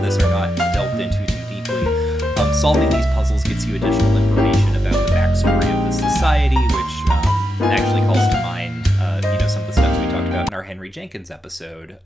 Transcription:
0.00 0.18 G2 medium
0.00 0.16 B3 medium
0.00 0.16 D4 medium
0.00 0.16 F4 medium
0.00 0.17 G4 medium
0.07 0.21 B4 medium
0.20 0.72 F2 medium
0.20 0.58 D5 medium
0.20 kick soft
0.20 hi-hat pedal medium
0.20 ride medium
0.57 0.75 F5 loud
0.57 snare soft
0.57 ride soft
0.73 0.92 C3 medium
0.73 kick soft
0.73 ride medium
0.78 1.64 D#5 medium
0.92 1.10 A#2 medium
1.10 1.27 G2 medium
1.28 1.81 A#2 medium
1.28 kick soft
1.28 hi-hat pedal medium
1.28 ride medium
1.65 1.83 C5 medium
1.65 ride medium
1.82 2.35 D#2 medium
1.82 2.20 A#4 medium
1.82 kick soft
2.19 2.37 C5 medium
2.19 ride soft
2.36 2.89 D2 loud
2.36 2.74 D5 medium
2.36 kick soft
2.36 hi-hat pedal medium
2.36 ride medium
2.73 2.89 A#3 medium
2.73 2.89 C#4 medium
2.73 2.89 E4 medium
2.73 2.90 G4 medium
2.73 2.92 D#5 medium
2.73 ride soft
2.91 3.43 C2 medium
2.91 3.96 E5 medium
2.91 kick soft
2.91 ride medium
3.45 3.98 A#1 medium
3.45 kick soft
3.45 hi-hat pedal soft
3.45 ride medium
3.82 4.32 A#3 medium
3.82 4.33 C#4 medium
3.82 4.33 E4 medium
3.82 4.33 G4 medium
3.99 4.52 G#1 medium
3.99 kick soft
3.99 ride medium
4.36 4.52 A#3 medium
4.36 4.52 C#4 medium
4.36 4.52 E4 medium
4.36 4.52 G4 medium
4.53 5.06 G1 loud
4.53 kick soft
4.53 hi-hat pedal medium
4.53 ride medium
4.91 5.09 D5 medium
4.91 snare medium
5.07 5.60 F1 medium
5.07 kick soft
5.07 ride medium
5.12 5.46 D#5 medium
5.43 6.12 G#3 medium
5.43 6.12 C4 medium
5.43 6.12 D#4 medium
5.43 6.13 G4 medium
5.43 5.62 F5 medium
5.61 6.14 A#1 medium
5.61 kick soft
5.61 hi-hat pedal medium
5.61 ride medium
5.66 6.00 G5 medium
5.98 6.17 G#5 loud
5.98 ride soft
6.15 6.68 C2 medium
6.15 6.54 G5 medium
6.15 kick soft
6.15 ride medium
6.56 6.71 A#5 loud
6.69 7.22 D#2 medium
6.69 kick soft
6.69 snare soft
6.69 hi-hat pedal medium
6.69 ride medium
6.73 7.08 C6 medium
7.07 7.25 A#5 medium
7.07 kick medium
7.07 ride soft
7.23 7.76 G2 medium
7.23 7.62 B5 loud
7.23 kick soft
7.23 ride medium
7.60 8.28 A#3 medium
7.60 8.29 B3 medium
7.60 8.29 D#4 medium
7.60 8.29 F4 medium
7.60 7.79 G#5 loud
7.77 8.30 G#2 medium
7.77 8.15 G5 medium
7.77 kick soft
7.77 hi-hat pedal medium
7.77 ride medium
8.14 8.32 F#5 loud
8.14 snare medium
8.14 ride soft
8.31 8.84 A#2 medium
8.31 8.83 F5 medium
8.31 kick soft
8.31 ride medium
8.85 9.38 G2 medium
8.85 kick soft
8.85 hi-hat pedal medium
8.85 ride medium
9.22 10.28 C5 medium
9.22 9.79 D#5 medium
9.22 ride soft
9.39 9.92 G#2 medium
9.39 kick soft
9.39 ride medium
9.77 10.45 A#3 medium
9.77 10.45 C4 medium
9.77 10.45 D#4 medium
9.77 10.45 G4 medium
9.77 10.28 F5 medium
9.77 kick medium
9.77 crash medium
9.93 10.46 F2 medium
9.93 hi-hat pedal medium
10.31 10.47 G5 medium

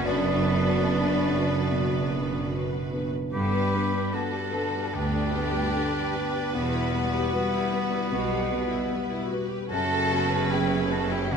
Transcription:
0.00 3.09 F#1 medium
0.00 3.09 F#2 medium
0.06 0.47 F#2 medium
0.06 3.09 B3 medium
0.06 2.48 B3 medium
0.06 2.48 D4 medium
0.06 3.09 F#4 medium
0.06 3.09 B4 medium
0.06 2.51 D5 medium
0.48 0.85 B3 soft
0.48 0.85 D4 soft
0.48 0.85 B4 soft
0.90 1.26 B3 soft
0.90 1.26 D4 soft
0.90 1.27 B4 soft
1.29 1.66 B3 soft
1.29 1.66 D4 soft
1.29 1.67 B4 soft
1.70 2.10 B2 soft
2.12 2.48 B3 soft
2.12 2.48 D4 soft
2.12 2.48 B4 soft
2.53 2.89 B3 soft
2.53 2.89 D4 soft
2.53 2.90 B4 soft
2.93 3.29 B3 soft
2.93 3.30 D4 soft
2.93 3.30 B4 soft
3.32 4.01 G1 medium
3.32 4.00 G2 medium
3.32 3.73 G2 medium
3.32 3.53 D3 medium
3.32 3.73 B3 medium
3.32 4.15 G4 medium
3.32 4.10 B4 medium
3.32 9.66 B4 medium
3.32 4.17 B5 medium
3.54 3.74 G3 soft
3.74 3.94 B3 soft
3.74 4.10 B3 soft
3.74 4.10 D4 soft
3.74 4.11 B4 soft
3.94 4.14 D4 medium
4.13 4.34 B3 soft
4.13 4.50 B3 soft
4.13 4.51 D4 soft
4.13 4.95 F#4 medium
4.13 4.95 A4 medium
4.13 4.51 B4 soft
4.13 4.95 A5 medium
4.33 4.54 G3 soft
4.54 4.74 D3 soft
4.54 4.90 B3 soft
4.54 4.90 D4 soft
4.54 4.90 B4 soft
4.72 4.93 G3 soft
4.93 5.61 D2 medium
4.93 5.33 D2 soft
4.93 5.12 B3 soft
4.93 6.53 D4 medium
4.93 6.55 G4 medium
4.93 6.53 G5 medium
5.14 5.34 D4 soft
5.33 5.53 B3 soft
5.33 5.71 B3 soft
5.33 5.71 D4 soft
5.33 5.71 B4 soft
5.53 5.74 G3 soft
5.73 5.93 D3 soft
5.73 6.10 B3 soft
5.73 6.11 D4 soft
5.73 6.11 B4 soft
5.93 6.14 G3 soft
6.13 6.34 B3 soft
6.13 6.50 B3 soft
6.13 6.51 D4 soft
6.13 6.51 B4 soft
6.34 6.54 D4 soft
6.53 7.20 E1 medium
6.53 7.20 E2 medium
6.53 6.93 E2 soft
6.53 9.66 G3 medium
6.53 6.72 B3 soft
6.53 9.26 B3 medium
6.53 9.27 F#4 medium
6.53 9.26 F#5 medium
6.73 6.93 E4 medium
6.93 7.30 G3 soft
6.93 7.30 B3 soft
6.93 7.13 F#4 soft
6.93 7.30 B4 soft
7.13 7.33 G4 medium
7.33 7.68 G3 soft
7.33 7.68 B3 soft
7.33 7.52 F#4 medium
7.33 7.69 B4 soft
7.52 7.72 E4 medium
7.72 8.08 G3 soft
7.72 7.92 B3 soft
7.72 8.08 B3 soft
7.72 8.08 B4 soft
7.91 8.11 E4 medium
8.11 8.77 B1 medium
8.11 8.77 B2 medium
8.11 8.50 B2 medium
8.11 8.29 F#4 medium
8.31 8.51 G4 soft
8.50 8.88 G3 soft
8.50 8.87 B3 soft
8.50 8.70 F#4 medium
8.50 8.88 B4 soft
8.69 8.90 E4 medium
8.89 9.10 B3 medium
8.89 9.27 B3 soft
8.93 9.28 G3 soft
8.93 9.28 B4 soft
9.10 9.30 E4 medium
9.29 9.67 B3 soft
9.29 9.50 F#4 medium
9.29 9.67 G4 soft
9.29 9.67 B4 soft
9.48 9.69 G4 medium
9.68 11.36 F#1 medium
9.68 11.36 F#2 medium
9.68 10.10 F#2 medium
9.68 11.27 C#3 medium
9.68 11.27 C#4 medium
9.68 10.52 F#4 medium
9.68 10.47 A4 loud
9.68 11.28 B4 medium
9.68 10.53 A5 medium
10.12 10.48 B3 soft
10.12 10.48 F#4 soft
10.12 10.48 B4 soft
10.50 10.87 B3 soft
10.50 10.88 C#4 soft
10.50 10.93 E4 medium
10.50 10.91 G4 medium
10.50 10.88 B4 medium
10.50 10.93 G5 medium
10.90 11.28 B3 soft
10.90 11.28 F#4 soft
10.90 11.13 F#4 medium
10.90 11.11 A4 medium
10.90 11.28 B4 soft
10.90 11.13 A5 medium
11.11 11.34 E4 medium
11.11 11.32 G4 medium
11.11 11.34 G5 medium
11.30 11.36 C#2 medium
11.30 11.36 F#3 medium
11.30 11.36 C#4 medium
11.30 11.36 F#4 medium
11.30 11.36 F#4 loud
11.30 11.36 B4 medium
11.30 11.36 F#5 medium

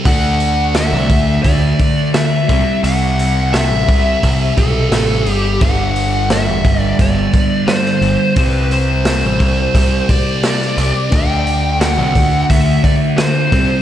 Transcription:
0.05 0.94 D2 medium
0.05 2.47 D3 medium
0.05 2.48 A3 medium
0.05 2.52 D4 medium
0.05 0.75 F#5 loud
0.05 kick loud
0.05 open hi-hat medium
0.40 open hi-hat soft
0.75 1.41 E5 medium
0.75 snare loud
0.75 open hi-hat medium
0.93 1.06 C2 medium
1.10 1.37 D2 medium
1.10 kick medium
1.10 open hi-hat soft
1.43 1.72 D2 medium
1.43 2.10 D5 medium
1.43 kick medium
1.43 open hi-hat medium
1.79 kick medium
1.79 open hi-hat soft
2.14 2.80 E5 medium
2.14 snare loud
2.14 open hi-hat medium
2.49 2.63 C2 medium
2.49 5.25 C3 medium
2.49 5.64 G3 medium
2.49 5.26 C4 medium
2.49 kick medium
2.49 open hi-hat soft
2.84 3.71 C2 medium
2.84 3.56 F#5 loud
2.84 open hi-hat medium
3.19 open hi-hat soft
3.53 4.54 E5 medium
3.53 snare medium
3.53 open hi-hat medium
3.71 3.85 A1 medium
3.88 4.15 C2 medium
3.88 kick medium
3.88 open hi-hat medium
4.23 4.50 C2 medium
4.23 kick medium
4.23 open hi-hat medium
4.57 4.89 B1 medium
4.57 5.33 A4 medium
4.57 kick medium
4.57 open hi-hat soft
4.92 5.23 A1 medium
4.92 snare loud
4.92 open hi-hat medium
5.26 5.58 G1 medium
5.26 open hi-hat soft
5.33 5.65 G4 medium
5.61 6.48 G1 medium
5.61 8.36 G2 medium
5.61 8.36 D3 medium
5.61 8.37 G3 medium
5.61 6.27 F#5 loud
5.61 kick loud
5.61 open hi-hat medium
5.96 open hi-hat medium
6.30 6.80 E5 medium
6.30 snare loud
6.30 open hi-hat medium
6.48 6.61 E1 medium
6.65 6.92 G1 medium
6.65 kick medium
6.65 open hi-hat soft
6.80 6.97 D5 medium
6.99 7.26 G1 medium
6.99 7.72 D5 medium
6.99 kick medium
6.99 open hi-hat medium
7.33 kick medium
7.33 open hi-hat soft
7.68 8.33 C5 medium
7.68 snare loud
7.68 open hi-hat medium
7.86 snare soft
8.01 8.15 G1 medium
8.01 open hi-hat soft
8.36 9.24 C2 medium
8.36 11.10 C3 medium
8.36 11.12 G3 medium
8.36 11.11 C4 medium
8.36 8.70 B4 loud
8.36 kick loud
8.36 open hi-hat medium
8.71 10.14 C5 loud
8.71 open hi-hat soft
9.05 snare loud
9.05 open hi-hat medium
9.24 9.37 A1 medium
9.40 9.67 C2 medium
9.40 kick medium
9.40 open hi-hat soft
9.74 10.01 C2 medium
9.74 kick medium
9.74 open hi-hat medium
10.09 11.16 D5 medium
10.09 kick medium
10.09 open hi-hat medium
10.43 snare loud
10.43 open hi-hat medium
10.61 snare soft
10.78 10.91 C2 medium
10.78 open hi-hat soft
11.11 12.00 D2 medium
11.11 13.50 D3 medium
11.11 13.51 A3 medium
11.11 13.54 D4 medium
11.11 11.80 G5 loud
11.11 kick loud
11.11 open hi-hat medium
11.47 open hi-hat soft
11.81 12.46 F#5 loud
11.81 snare loud
11.81 open hi-hat medium
11.99 12.12 C2 medium
12.15 12.42 D2 medium
12.15 kick medium
12.15 open hi-hat soft
12.50 12.77 D2 medium
12.50 12.82 E5 medium
12.50 kick medium
12.50 open hi-hat medium
12.84 12.94 D5 medium
12.84 kick medium
12.84 open hi-hat soft
13.18 13.81 C5 medium
13.18 snare loud
13.18 open hi-hat medium
13.52 13.66 C2 medium
13.52 13.81 C3 medium
13.52 13.81 G3 medium
13.52 13.81 C4 medium
13.52 kick medium
13.52 open hi-hat soft

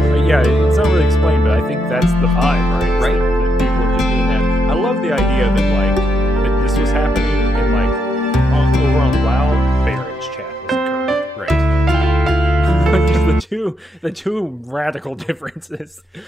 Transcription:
0.00 0.80 D2 medium
0.00 1.98 D3 medium
0.00 2.02 D3 medium
0.00 5.14 F3 medium
0.00 0.43 A3 medium
0.00 0.83 D4 medium
0.00 0.83 E4 medium
0.00 1.19 F4 medium
0.00 0.85 A4 medium
0.00 1.99 D5 medium
0.00 1.99 E5 medium
0.00 8.30 A5 medium
0.05 1.21 A4 medium
0.44 3.59 A3 medium
0.44 1.98 A3 medium
0.84 1.59 D2 loud
0.84 2.10 D4 medium
0.84 2.10 E4 medium
0.84 2.42 A4 medium
1.23 1.99 A4 medium
2.02 2.77 F1 loud
2.02 5.14 F3 medium
2.02 5.17 F3 medium
2.02 5.15 A4 medium
2.02 5.14 C5 medium
2.41 3.98 C4 medium
2.41 3.58 C4 medium
2.41 2.80 A4 medium
2.41 3.99 C5 medium
2.81 3.95 F1 loud
2.81 3.99 A4 medium
2.81 4.35 A4 medium
3.20 4.37 C5 medium
3.59 5.61 A3 medium
3.59 5.14 C4 medium
3.99 4.74 F1 medium
3.99 5.25 C4 medium
3.99 5.58 A4 medium
3.99 5.26 C5 medium
4.39 5.15 C5 medium
5.18 5.93 G1 loud
5.18 8.29 G3 medium
5.18 8.34 G3 medium
5.18 8.30 A#3 medium
5.18 9.87 G4 medium
5.18 8.30 D5 medium
5.57 6.75 D4 medium
5.57 7.14 D4 medium
5.57 5.96 G4 medium
5.57 7.15 A4 medium
5.96 7.11 G1 medium
5.96 7.16 G4 medium
5.96 7.50 G4 medium
6.36 7.54 A#4 soft
6.76 8.42 A#3 medium
6.76 8.30 D4 medium
7.15 7.90 G1 loud
7.15 8.42 D4 medium
7.15 8.42 G4 medium
7.15 8.42 A4 medium
7.55 8.31 A#4 medium
8.34 9.09 C2 loud
8.34 9.87 C3 medium
8.34 9.99 C3 medium
8.34 9.90 C5 medium
8.34 9.90 E5 medium
8.34 9.90 C6 medium
8.73 9.88 G3 medium
8.73 10.00 C4 medium
8.73 9.12 E4 medium
8.73 10.00 C5 medium
9.12 9.88 C2 medium
9.12 9.89 C4 medium
9.12 10.00 E4 medium
9.52 9.90 E4 medium
10.69 11.08 C4 medium
10.69 11.10 C5 medium
11.08 11.19 D4 medium
11.08 11.17 D5 medium
11.48 12.24 D2 loud
11.48 13.41 D3 medium
11.48 11.86 E4 medium
11.48 11.89 E5 medium
11.87 13.41 D4 medium
11.87 12.27 E4 medium
11.87 11.96 F4 medium
11.87 13.41 A4 medium
11.87 11.95 F5 medium
11.94 12.02 G5 medium
12.01 12.27 F4 medium
12.01 12.25 F5 medium
12.26 13.41 D2 medium
12.26 13.41 E4 medium
12.26 12.84 F4 medium
12.26 12.88 F5 medium
12.67 13.20 F3 soft
12.67 13.20 D4 soft
12.67 13.20 E4 medium
12.86 13.41 A3 medium
12.86 13.41 A4 medium
13.07 13.41 A3 medium

